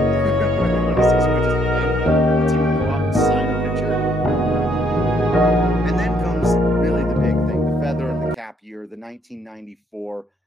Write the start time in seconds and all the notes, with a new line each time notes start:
Already playing: F#1 E3 A#3 E4 F#4 G#4 A#4 C#5 D#5
0.60 A#1
0.95 B1 B2 F#3 B3 D#4 F#4 G#4 A#4 D#5
2.04 D#2 D#3 A#3 C#4 D#4 G4 A#4 D#5 G5
2.79 G1 G#4
3.13 G#1 G#2 D#3 G#3 A#3 B3 D#4 F#4 G#4 A#4 D#5
3.17 B3 D#4
3.90 F#4
4.23 F1 B3 D#4 F#4 G#4 D5
4.27 B3 D#4
4.32 D#5
4.97 A1
5.32 A#1 F#3 F#4 A#4 D#5
6.42 A#1 A#2 F3 G#3 F4 G#4 A#4 D5 G#5
7.16 D2
7.51 D#2 D#3 F#3 A#3 D#4 F4
7.55 A#4
7.59 F#4
8.26 D#4 F#4 A#4